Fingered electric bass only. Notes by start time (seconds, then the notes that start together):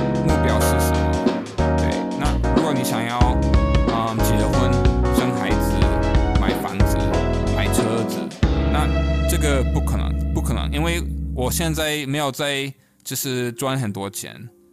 0.29 D#2
1.59 D#2
2.24 A#1
3.22 C#2
4.20 G#1
4.52 F#1
4.86 B1
5.50 E1
6.81 F#1
7.14 E1
7.46 F#1
8.43 C#2